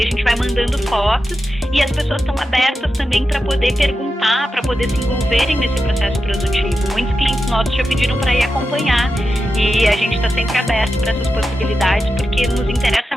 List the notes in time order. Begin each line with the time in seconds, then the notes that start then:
Already playing: C2
0.11 F1 G#3 G#4, kick, closed hi-hat
0.30 closed hi-hat
0.36 F1 G3 G4, kick, closed hi-hat
0.43 closed hi-hat
0.49 closed hi-hat
0.59 G#3 G#4
0.68 F1, kick, closed hi-hat, open hi-hat
0.73 closed hi-hat
0.77 G3 G4, closed hi-hat
0.82 closed hi-hat
0.87 clap, closed hi-hat
1.06 F1, kick
1.25 closed hi-hat
1.29 closed hi-hat
1.34 closed hi-hat
1.39 closed hi-hat
1.44 closed hi-hat
1.62 C#2 C4 C5, kick, closed hi-hat
1.81 closed hi-hat
1.87 G#2 A#3 A#4, kick, closed hi-hat
1.94 closed hi-hat
2.00 closed hi-hat
2.09 C4 C5
2.19 C#2, kick, closed hi-hat
2.28 C#4 C#5
2.38 clap, closed hi-hat
2.57 C4 C5
2.75 A#3 A#4, closed hi-hat
2.85 C#2, kick
2.95 closed hi-hat
3.13 A#1 G#3 G#4, kick, closed hi-hat, swell
3.32 closed hi-hat
3.41 A#1 G3 G4, kick
3.51 closed hi-hat
3.60 G#3 G#4
3.70 A#1, kick, closed hi-hat, open hi-hat
3.76 G4, closed hi-hat
3.80 G3, closed hi-hat
4.62 C2 C3 G3 C4 E4 G4 C5 E5 C6, kick, closed hi-hat, impact
4.83 closed hi-hat
4.89 C2 A#4, kick, closed hi-hat
4.94 A#3, closed hi-hat
5.02 closed hi-hat
5.11 C4 C5
5.21 C2 E5, kick, closed hi-hat
5.30 C#4 C#5
5.39 clap, closed hi-hat
5.58 C4 C5
5.77 A#3 A#4, closed hi-hat
5.87 C2, kick
5.97 closed hi-hat
6.13 F1 C3 G3 G#3 F4 G#4 F5, kick, closed hi-hat
6.34 closed hi-hat
6.40 F1 G3 G4, kick, closed hi-hat
6.47 closed hi-hat
6.53 closed hi-hat
6.63 G#3 G#4
6.72 F1 G#5, kick, closed hi-hat, open hi-hat
6.76 closed hi-hat
6.81 G3 G4, closed hi-hat
6.86 closed hi-hat
6.90 clap, closed hi-hat
7.09 F1, kick
7.27 C3 G3 F4, closed hi-hat
7.33 closed hi-hat
7.38 closed hi-hat
7.42 closed hi-hat
7.48 closed hi-hat
7.64 C#2 C#3 G#3 C4 C#4 F4 G#4 C5 C#5 F5 C#6, kick, closed hi-hat
7.85 closed hi-hat
7.91 G#2 A#3 A#4, kick, closed hi-hat
7.97 closed hi-hat
8.04 closed hi-hat
8.13 C4 C5
8.22 C#2 F5, kick, closed hi-hat
8.32 C#4 C#5
8.41 clap, closed hi-hat
8.61 C4 C5
8.78 E3 G#3 A#3 C4 C#4 A#4, closed hi-hat
8.89 C#2, kick
8.98 closed hi-hat
9.15 A#1 C3 F3 G#3 A#3 F4 G#4 A#4 G5 C6, kick, closed hi-hat
9.36 closed hi-hat
9.45 A#1 G3 G4, kick
9.55 closed hi-hat
9.64 G#3 G#4
9.73 A#1 F5, kick, closed hi-hat, open hi-hat
9.80 G4, closed hi-hat
9.84 G3, closed hi-hat
9.92 clap, closed hi-hat
10.11 A#1, kick
10.30 closed hi-hat
10.49 clap, open hi-hat
10.66 C2 C3 G3 C4 E4 G4 C5 E5, kick, closed hi-hat
10.87 closed hi-hat
10.93 C2 A#4, kick, closed hi-hat
10.98 A#3, closed hi-hat
11.05 closed hi-hat
11.15 C4 C5
11.24 C2 E5, kick, closed hi-hat
11.34 C#4 C#5
11.43 clap, closed hi-hat
11.62 C4 C5
11.81 A#3 A#4, closed hi-hat
11.91 C2, kick
12.00 closed hi-hat
12.17 F1 C3 G3 G#3 F4 G#4 F5, kick, closed hi-hat
12.38 closed hi-hat
12.44 F1 G3 G4, kick, closed hi-hat
12.50 closed hi-hat
12.57 closed hi-hat
12.66 G#3 G#4
12.75 F1 G#5, kick, closed hi-hat, open hi-hat
12.80 closed hi-hat
12.85 G3 G4, closed hi-hat
12.90 closed hi-hat